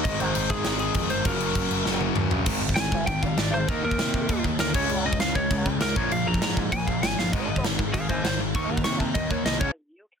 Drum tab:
CC |x-x-x-x-x-x-x-x-|x-x-x-x---------|x---x---x---x---|x---x---x---x-x-|
SD |--------o-------|--------o-------|----o-------o---|----o-------o---|
T1 |----------------|----------o-----|----------------|----------------|
T2 |----------------|------------o---|----------------|----------------|
FT |----------------|--------------o-|----------------|----------------|
BD |o-----o-----o---|o---o-----------|o--o--o-o-o-----|o--o--o-o-o---o-|

CC |x---x---x---x---|x---x---x---x---|x---x---x---x---|x---x---x---x---|
SD |----o-------o---|----o-------o-o-|----o-------o---|----o-------o---|
T1 |----------------|----------------|----------------|----------------|
T2 |----------------|----------------|----------------|----------------|
FT |----------------|----------------|----------------|----------------|
BD |---o--o-o-o---o-|---o--o-o-o-----|o--o--o-o-o-----|o--o--o-o-o---o-|